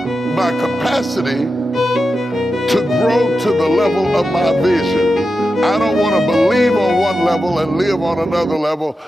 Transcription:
0.05 B2 B4
0.24 B3 C#4 D#4
0.43 B3 C#4 D#4
0.62 F#2
0.81 B3 C#4 D#4
1.00 B3 C#4 D#4
1.19 B2
1.38 B3 C#4 D#4
1.57 B3 C#4 D#4
1.75 B2 B4
1.94 B3 D#4 F#4 C#5
2.13 B3 D#4 F#4 B4
2.32 F#2 A#4
2.51 B3 D#4 F#4 B4
2.70 B3 D#4 F#4
2.89 B2 D#5
3.08 B3 D#4 F#4 B4
3.27 B3 D#4 F#4
3.46 F#2 A#4
3.66 F#3 A#3 C#4
3.85 F#3 A#3 C#4 G#4
4.03 C#2 G#4
4.22 F#3 A#3 C#4 F#4
4.41 F#3 A#3 C#4 C#5
4.59 F#2 A#4
4.80 F#3 A#3 C#4
4.99 F#3 A#3 C#4
5.17 G#2 G#4
5.38 G#3 B3 D#4
5.55 G#3 B3 D#4 B4
5.74 D#2 C#5
5.94 G#3 B3 D#4 D#5
6.14 G#3 B3 D#4
6.32 G#2 C#5
6.51 G#3 B3 D#4 B4
6.71 G#3 B3 D#4
6.89 F#2 F#5
7.10 F#3 A#3 C#4
7.28 F#3 A#3 C#4
7.47 C#2
7.67 F#3 A#3 C#4
7.87 F#3 A#3 C#4
8.05 F#2
8.25 F#3 A#3 C#4
8.44 F#3 A#3 C#4

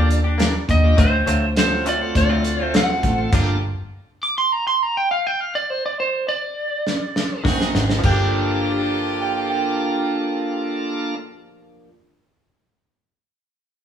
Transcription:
Already playing: D#2 A#3 D4 F4 A4 D5
0.09 muted clean electric guitar stroke, closed hi-hat
0.24 D4 G4
0.38 A#3 D4 G4, snare, closed hi-hat
0.54 muted clean electric guitar stroke
0.68 D#2 D4 D#4 G4 D#5, muted clean electric guitar stroke, kick, closed hi-hat
0.84 A#3 D4 F4 G4
0.97 D2 F#3 A3 C4 F4 F#4 C5, kick, closed hi-hat
1.12 muted clean electric guitar stroke
1.27 D2 F#3 A3 C4 F4, closed hi-hat
1.56 F#3 A3 C4 F4 F#4 C5 F5, muted clean electric guitar stroke, snare, closed hi-hat
1.71 muted clean electric guitar stroke
1.85 F#3 A3 C4 F4 D5, closed hi-hat
2.00 A3 C4 F4 F#4, muted clean electric guitar stroke
2.15 D2 D5, muted clean electric guitar stroke, kick, closed hi-hat
2.29 F#3 A3 C4 F4
2.44 muted clean electric guitar stroke, closed hi-hat
2.60 A3 C4 F4 C5
2.74 F#3 A3 C4 F4 F#5, snare, closed hi-hat
2.88 A3 C4 F4 F#4, muted clean electric guitar stroke
3.03 A1 C4 F4 A4, muted clean electric guitar stroke, kick, closed hi-hat
3.18 A3 C4 F4 A4
3.32 G1 F3 A#3 D4 F4 G4 A4, kick, closed hi-hat, crash
3.48 muted clean electric guitar stroke
4.23 D6
4.38 C6
4.52 A#5
4.67 C6
4.83 A#5
4.97 G5
5.11 F5
5.27 G5
5.40 F5
5.55 D5
5.70 C5
5.86 D5
6.00 C5
6.28 D5
6.87 snare
7.16 snare
7.43 A#1 D#3 G#3 C4 F#4 G#4, kick, snare
7.59 C4 D#4 F#4 A#4, muted clean electric guitar stroke, snare
7.74 G#1 C4 F#4 G#4, muted clean electric guitar stroke, snare
7.89 C4 D#4 F#4 A#4, snare
7.99 F3 A#3 F4 G4
8.04 G1 A#3 D4 F4 G4 A4, kick, crash
8.08 D4
8.12 G4
9.22 G5
9.50 G5

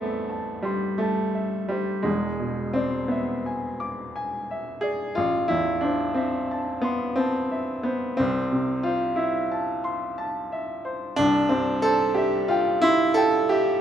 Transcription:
Already playing: A1 E2 A3 B3 C4 D4 C5 E5
0.29 A5
0.62 G3 C6
0.98 A3 A5
1.34 E5
1.69 G3 C5
2.03 E1 E2 G#3
2.40 B2
2.73 C4 D5
3.08 B3 E5
3.46 G#5
3.80 D6
4.16 G#5
4.51 E5
4.81 G#4 D5
5.15 A1 F4
5.48 E2 E4
5.81 D4 C5
6.14 C4 E5
6.51 A5
6.82 B3 C6
7.16 C4 A5
7.51 E5
7.83 B3 C5
8.17 C2 C4
8.52 C3
8.83 F4 C5
9.16 E4 E5
9.52 A5
9.84 C6
10.18 A5
10.52 E5
10.85 C5
11.16 C2 D4
11.49 G2 C4
11.82 A4 C5
12.14 G4 E5
12.48 F4 G5
12.81 E4 C6
13.14 A4 G5
13.49 G4 E5

